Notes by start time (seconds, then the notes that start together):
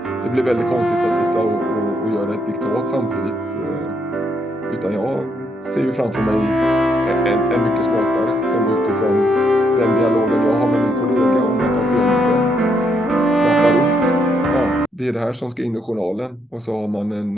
0.05 G2 F4
0.58 E3
1.10 G3 C4
1.60 G3 C4 E4
2.11 G3
2.61 G3 C4
3.11 G2
3.62 D3
4.12 G3 B3 D4
4.62 G3 B3 D4
5.13 G3
5.65 G3 B3 D4
6.15 C2 E4
6.61 G3 C4
7.07 G3 C4 F4
7.51 G3 C4 E4
7.97 G3 C4
8.42 G3 C4 F4
8.66 A4
8.88 G2 G4
9.35 G3 C4
9.81 G3 C4 E4
10.27 G3 C4 D4
10.73 G3 C4
10.95 B3
11.16 G3 C4
11.41 A3
11.59 G1 G2 B3
12.08 F3 A3 B3
12.58 F3 A3 B3
13.08 F3 A3 B3 D4
13.57 F3 A3 B3
14.00 F3 A3 B3 C4
14.44 D2 D4